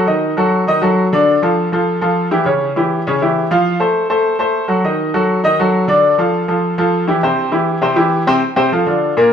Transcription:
0.07 D#3 D#4 D#5
0.37 F#3 F#4 A4
0.67 D#3 D#4 D#5
0.81 F#3 F#4 A4
1.13 D3 D4 D5
1.42 F3 F4 A4
1.72 F3 F4 A4
2.01 F3 F4 A4
2.31 E3 E4 G4
2.45 C#3 C#4 C#5
2.76 E3 E4 G4
3.07 C#3 C#4 C#5
3.22 E3 E4 G4
3.51 F3 F4 F5
3.80 A3 A4 C5
4.10 A3 A4 C5
4.39 A3 A4 C5
4.68 F#3 F#4 A4
4.84 D#3 D#4 D#5
5.14 F#3 F#4 A4
5.44 D#3 D#4 D#5
5.59 F#3 F#4 A4
5.88 D3 D4 D5
6.18 F3 F4 A4
6.48 F3 F4 A4
6.78 F3 F4 A4
7.08 E3 E4 G4
7.23 C3 C4 C5
7.52 E3 E4 G4
7.82 C3 C4 C5
7.96 E3 E4 G4
8.27 C3 C4 C5
8.56 C3 C4 C5
8.72 F3 F4 A4
8.87 D3 D4 F4
9.17 A#2 A#3 A#4

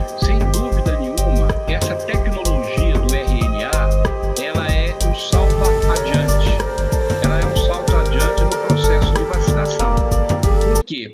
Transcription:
Already playing: G4 C5 D#5 G5
0.08 cabasa
0.22 G1 G4, kick, cabasa
0.40 frame drum, cabasa
0.54 C5, closed hi-hat, cabasa
0.72 G1, cabasa
0.86 D#5, kick, cabasa
1.04 cabasa
1.18 G1 G5, closed hi-hat, cabasa
1.36 cabasa
1.49 D#5, kick, cross-stick, cabasa
1.67 G1, frame drum, cabasa
1.82 C5, closed hi-hat, frame drum, cabasa
2.00 cabasa
2.13 F1 G4, kick, cabasa
2.32 cabasa
2.45 G1 C5, closed hi-hat, cabasa
2.63 cabasa
2.77 G1 D#5, kick, cabasa
2.95 frame drum, cabasa
3.09 G5, closed hi-hat, cabasa
3.27 G1, cabasa
3.41 D#5, kick, cabasa
3.59 cabasa
3.73 G1 C5, closed hi-hat, cabasa
3.91 cabasa
4.05 G4, kick, cross-stick, cabasa
4.23 G1, cabasa
4.36 G5, closed hi-hat, cabasa
4.55 frame drum, cabasa
4.69 G1 D#5, kick, cabasa
4.87 cabasa
5.01 G1 G5, closed hi-hat, cabasa
5.18 cabasa
5.32 G1 G4 A4, kick, closed hi-hat, impact, cabasa
5.50 closed hi-hat, cabasa
5.64 A4, cabasa
5.82 G1, closed hi-hat, cabasa
5.96 A#4 C#5, closed hi-hat, cabasa
6.09 D5
6.14 closed hi-hat, low conga, cabasa
6.28 G1 D5, cabasa
6.46 kick, frame drum, cabasa
6.59 A#4 C5, cross-stick, closed hi-hat, cabasa
6.78 G1, closed hi-hat, cabasa
6.92 A4, kick, cabasa
7.10 closed hi-hat, frame drum, cabasa
7.24 F1 G4, closed hi-hat, low conga, cabasa
7.42 closed hi-hat, frame drum, cabasa
7.56 G1 A4, kick, cabasa
7.74 closed hi-hat, cabasa
7.87 G1 A4 A#4, kick, closed hi-hat, cabasa
7.99 A#4
8.06 closed hi-hat, cabasa
8.20 D5, cabasa
8.37 G1, closed hi-hat, cabasa
8.51 A4 A#4, closed hi-hat, cabasa
8.70 closed hi-hat, low conga, cabasa
8.83 G1 A4, cabasa
9.02 kick, frame drum, cabasa
9.15 G4, cross-stick, closed hi-hat, cabasa
9.33 G1, closed hi-hat, cabasa
9.47 D5, kick, low conga, cabasa
9.65 closed hi-hat, cabasa
9.79 F1 A#3, closed hi-hat, cabasa
9.97 kick, closed hi-hat, cabasa
10.11 G1 D5, kick, cabasa
10.29 closed hi-hat, frame drum, cabasa
10.43 G1 G4 G#4, kick, closed hi-hat, cabasa
10.56 A4
10.61 closed hi-hat, cabasa
10.75 A4, cabasa

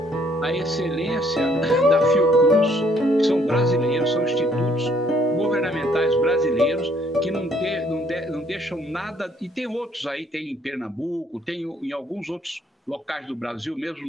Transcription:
Already playing: E2 A4
0.12 E3
0.59 E2
1.07 E3
1.36 C#4 E5
1.55 E2
1.70 D5
1.86 G#4
2.01 E3 B4
2.33 B4
2.50 A3 D5
2.68 E5
2.82 A4
3.00 C#4 A4
3.30 A4
3.49 B2 D#4 F#4 B4
3.82 B4
4.00 D#4 F#4
4.33 B4
4.51 B2 B4
4.86 F#4
5.09 D#4
5.43 B4
5.63 E2
5.72 E3
5.83 G#4
5.93 B4
6.59 D5
6.78 E5
7.15 D5
7.35 E5
7.51 E5

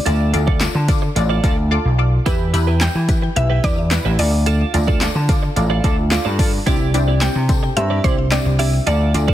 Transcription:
Already playing: D5
0.06 D2 F4 A4 D5, closed hi-hat, tambourine
0.33 D2 F4 A4 D5, muted clean electric guitar stroke, closed hi-hat, tambourine
0.47 F4 A4 D5, kick
0.61 F4 A4 D5, muted clean electric guitar stroke, snare, clap, closed hi-hat, tambourine
0.75 D3, muted clean electric guitar stroke
0.88 F4 A4 D5, kick, closed hi-hat, tambourine
1.02 muted clean electric guitar stroke
1.16 A1 F4 A4 D5, muted clean electric guitar stroke, closed hi-hat, tambourine
1.29 F4 A4 D5
1.43 F4 A4 D5, kick, closed hi-hat, tambourine
1.57 muted clean electric guitar stroke
1.71 F4 A4 D5
1.85 B1
1.98 F4 A4 D5
2.26 E2 E4 G4 B4, kick, closed hi-hat, tambourine
2.53 E2 E4 G4 B4, muted clean electric guitar stroke, closed hi-hat, tambourine
2.67 E4 G4 B4
2.81 E4 G4 B4 G5, snare, clap, closed hi-hat, tambourine
2.95 E3, muted clean electric guitar stroke
3.09 E4 G4 B4, kick, closed hi-hat, tambourine
3.22 muted clean electric guitar stroke
3.36 B1 E4 G4 B4 E5, muted clean electric guitar stroke, closed hi-hat
3.50 E4 G4 B4
3.64 E2 E4 G4 B4 D5, kick, closed hi-hat, tambourine
3.91 E4 G4 B4, muted clean electric guitar stroke, snare, clap, closed hi-hat, tambourine
4.05 A1 E4 G4 B4
4.19 D2 F4 A4 D5, open hi-hat, tambourine
4.33 muted clean electric guitar stroke
4.46 F4 A4 D5, closed hi-hat, tambourine
4.74 D2 F4 A4 D5, muted clean electric guitar stroke, closed hi-hat, tambourine
4.88 F4 A4 D5, kick
5.01 F4 A4 D5, muted clean electric guitar stroke, snare, clap, closed hi-hat, tambourine
5.15 D3, muted clean electric guitar stroke
5.29 F4 A4 D5, kick, closed hi-hat, tambourine
5.43 muted clean electric guitar stroke
5.56 A1 F4 A4 D5, muted clean electric guitar stroke, closed hi-hat, tambourine
5.70 F4 A4 D5
5.84 D2 F4 A4 D5, kick, closed hi-hat, tambourine
5.98 muted clean electric guitar stroke
6.11 F4 A4 D5, muted clean electric guitar stroke, snare, clap, closed hi-hat, tambourine
6.25 G2 F4 A4 D5
6.39 F4 A4 D5, kick, open hi-hat, tambourine
6.53 muted clean electric guitar stroke
6.66 C2 C4 D4 E4 G4 D5, kick, closed hi-hat, tambourine
6.94 C2 C4 D4 E4 G4 D5, muted clean electric guitar stroke, closed hi-hat, tambourine
7.08 E4 G4 D5
7.21 C4 D4 E4 G4 D5 G5, muted clean electric guitar stroke, snare, clap, closed hi-hat, tambourine
7.35 C3, muted clean electric guitar stroke
7.49 C4 D4 E4 G4 A4, kick, closed hi-hat, tambourine
7.63 muted clean electric guitar stroke
7.77 G2 C4 D4 E4 G4 C5 E5, muted clean electric guitar stroke, closed hi-hat
7.90 E4 G4 D5
8.04 C2 C4 D4 E4 G4 C5 D5, kick, closed hi-hat, tambourine
8.18 muted clean electric guitar stroke
8.31 C4 D4 E4 G4 D5, muted clean electric guitar stroke, snare, clap, closed hi-hat, tambourine
8.45 C2, muted clean electric guitar stroke
8.59 C4 D4 E4 G4 D5 E5, open hi-hat, tambourine
8.73 muted clean electric guitar stroke
8.87 D2 F4 A4 D5, closed hi-hat, tambourine
9.14 D2 F4 A4 D5, closed hi-hat, tambourine
9.28 F4 A4 D5, kick

